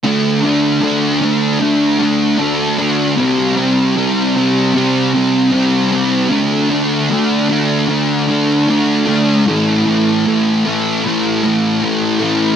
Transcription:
\new Staff \with { instrumentName = "Distorted electric guitar" } { \time 4/4 \key c \lydian \tempo 4 = 76 <d a d'>8 <a d'>8 <d a d'>8 <a d'>8 <d a d'>8 <a d'>8 <d a d'>8 <a d'>8 | <c g c'>8 <g c'>8 <c g c'>8 <g c'>8 <c g c'>8 <g c'>8 <c g c'>8 <g c'>8 | <d a d'>8 <a d'>8 <d a d'>8 <a d'>8 <d a d'>8 <a d'>8 <d a d'>8 <a d'>8 | <a, e a>8 <e a>8 <a, e a>8 <e a>8 <a, e a>8 <e a>8 <a, e a>8 <e a>8 | }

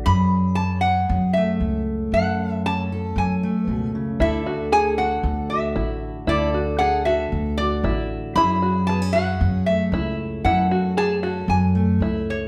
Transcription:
<<
  \new Staff \with { instrumentName = "Resonator guitar played with a steel bar" } { \time 4/4 \key fis \minor \tempo 4 = 115 b''4 a''8 fis''4 e''4 r8 | fis''4 a''4 gis''4. r8 | e''4 gis''8 fis''4 e''4 r8 | d''4 fis''8 e''4 d''4 r8 |
b''4 a''8 fis''4 e''4 r8 | fis''4 a''4 gis''4. cis''8 | }
  \new Staff \with { instrumentName = "Five-string banjo" } { \time 4/4 \key fis \minor r1 | r1 | e'8 fis'8 gis'8 fis'4 r8 e'4 | e'8 fis'8 gis'8 fis'4 r8 e'4 |
e'8 fis'8 gis'8 fis'4 r8 e'4 | e'8 fis'8 gis'8 fis'4 r8 e'4 | }
  \new Staff \with { instrumentName = "Steel-string acoustic guitar" } { \time 4/4 \key fis \minor << { gis'4 cis'8 gis'4 a4. | a'4 cis'8 a'4 a4. | a'4 a'8 a'4 fis'4. | a'4 a'8 a'4 fis'4. |
gis'4 b16 cis'16 gis'4 a4. | a'4 cis'8 a'4 a4. | } \\ { fis,1 | fis,2. b,8 cis8 | d1 | d1 |
fis,1 | fis,1 | } >> }
  \new Staff \with { instrumentName = "Upright bass" } { \clef bass \time 4/4 \key fis \minor fis,2 fis,4 cis,4 | fis,2 fis,4 cis,4 | d,2 d,4 a,,4 | d,2 d,4 a,,4 |
fis,2 fis,4 cis,4 | fis,2 fis,4 cis,4 | }
>>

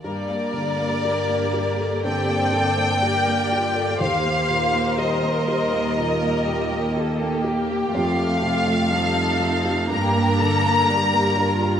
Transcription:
<<
  \new Staff \with { instrumentName = "Violin section" } { \time 4/4 \key g \minor \tempo 4 = 61 d''2 g''2 | f''4 ees''2~ ees''8 r8 | f''2 bes''2 | }
  \new Staff \with { instrumentName = "Violin section" } { \time 4/4 \key g \minor << { bes'2 d''4 d''4 | c''8 bes'2~ bes'8 g'4~ | g'4 a'4 bes'2 | } \\ { bes'2 a'4 g'4 | c''2 bes'8 g'4.~ | g'2 g'8 a'8 bes'4 | } >> }
  \new Staff \with { instrumentName = "Viola section" } { \time 4/4 \key g \minor << { bes4 g'4 g'8 a'8 bes'8 f'8 | g'4 bes'4 bes'4 a'8 g'8 | f'8 f'8 ees'4 d'4 g'8 f'8 | } \\ { g8 g8 bes4 c'4 bes4 | bes4 g8 g4. bes4 | a4 g8 a8 bes4 g4 | } >> }
  \new Staff \with { instrumentName = "Grand piano" } { \time 4/4 \key g \minor g,16 bes16 d16 bes16 g'16 bes16 g'16 a'16 d16 bes16 d16 bes16 g'16 bes16 g'16 a'16 | ees,16 bes16 bes,16 bes16 g'16 bes16 g'16 bes16 bes,16 bes16 bes,16 bes16 g'16 bes16 g'16 bes16 | f,16 a16 c16 a16 f'16 a16 f'16 g'16 g,16 bes16 d16 bes16 d'16 bes16 d'16 g'16 | }
  \new Staff \with { instrumentName = "Cello section" } { \clef bass \time 4/4 \key g \minor g,1 | ees,1 | f,2 g,2 | }
>>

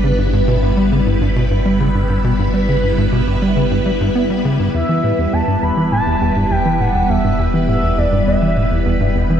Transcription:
<<
  \new Staff \with { instrumentName = "Analog synth lead" } { \time 4/4 \key e \minor \tempo 4 = 102 r1 | r1 | e''4 a''8 b''8 a''4 g''8 fis''8 | e''4 e''8 d''8 e''4. r8 | }
  \new Staff \with { instrumentName = "String machine" } { \time 4/4 \key e \minor << { <g e' b'>1~ | <g e' b'>1~ | <g e' b'>1~ | <g e' b'>1 | } \\ { b1~ | b1 | b1~ | b1 | } >> }
  \new Staff \with { instrumentName = "Analog synth bass" } { \clef bass \time 4/4 \key e \minor cis16 g,16 g,16 b,16 g,16 g16 cis16 g,16 g,16 b,16 g,16 g16 cis16 g,16 g,16 b,16 | g,16 g16 cis16 g,16 g,16 b,16 g,16 g16 cis16 g,16 g16 g,16 b16 g16 cis16 g,16 | e,16 e16 a,16 e,16 e,16 g,16 e,16 e16 a,16 e,16 e,16 g,16 e,16 e16 a,16 e,16 | e,16 g,16 e,16 e16 a,16 e,16 e,16 g,16 e,16 e16 a,16 e,16 e,16 g,16 e,16 e16 | }
  \new Staff \with { instrumentName = "Sub bass" } { \clef bass \time 4/4 \key e \minor g,,1~ | g,,1 | e,,1~ | e,,1 | }
>>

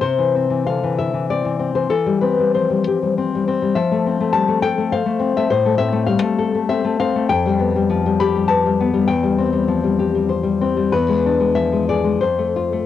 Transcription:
\new Staff \with { instrumentName = "Nylon-string guitar" } { \time 3/4 \key c \major \tempo 4 = 99 << { c''4 f''8 e''8 d''8. c''16 | a'8 b'8 c''4. r8 | e''4 a''8 g''8 f''8. e''16 | c''8 e''8 f''4 e''8 f''8 |
g''4. b''8 a''4 | g''4. r4. | b'4 e''8 d''8 c''4 | } \\ { c16 e16 c'16 e16 d16 e16 e'16 e16 c'16 e16 c'16 e16 | e16 g16 c'16 g16 f16 g16 g'16 g16 c'16 g16 c'16 g16 | f16 a16 c'16 a16 g16 a16 a'16 a16 c''16 a16 c'16 a16 | a,16 a16 c'16 a16 g16 a16 a'16 a16 c'16 a16 c'16 a16 |
f,16 g16 b16 g16 f16 g16 g'16 g16 b'16 g16 b16 g16 | e,16 g16 c'16 g16 f16 g16 g'16 g16 c''16 g16 c'16 g16 | e,16 gis16 d'16 gis16 f16 gis16 gis'16 gis16 f,16 a16 f'16 a16 | } >> }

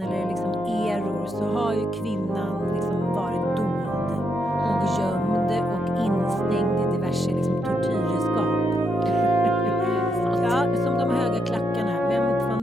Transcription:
<<
  \new Staff \with { instrumentName = "Trumpet" } { \time 4/4 \key f \minor \tempo 4 = 95 c''8 c''8 c''8 c''8 c''8 c''8 c''8 c''8 | c''8 c''8 c''8 c''8 c''8 c''8 c''8 c''8 | c''8 c''8 c''8 c''8 c''8 c''8 c''8 c''8 | \key bes \minor c''2 c''2 |
des''2 des''2 | }
  \new Staff \with { instrumentName = "Flugelhorn" } { \time 4/4 \key f \minor f'4. g'8 aes'4 r8 g'8 | \tuplet 3/2 { aes'4 bes'8~ bes'8 c''4 } g'8 bes'4. | f'4. g'8 aes'4 r4 | \key bes \minor c''8 ees''4. f''4. ges''8 |
f''4. ees''8 des''2 | }
  \new Staff \with { instrumentName = "French horn" } { \time 4/4 \key f \minor ees'8 ees'8 ees'8 ees'8 ees'8 ees'8 ees'8 ees'8 | f'8 f'8 f'8 f'8 e'8 e'8 e'8 e'8 | f'8 f'8 f'8 f'8 f'8 f'8 f'8 f'8 | \key bes \minor f'2 f'2 |
f'2 f'2 | }
  \new Staff \with { instrumentName = "Trombone" } { \time 4/4 \key f \minor f4. g8 aes4 r8 g8 | \tuplet 3/2 { aes4 bes8~ bes8 c'4 } g8 bes4. | f4. g8 aes4 r4 | \key bes \minor c'8 ees'4. f'4. ges'8 |
f'4. ees'8 des'2 | }
  \new Staff \with { instrumentName = "Tuba" } { \clef bass \time 4/4 \key f \minor aes,,4 aes,,4 aes,,4 aes,,4 | f,,4 f,,4 g,,4 g,,4 | f,,4 f,,4 f,,4 f,,4 | \key bes \minor a,,1 |
bes,,2. c,4 | }
>>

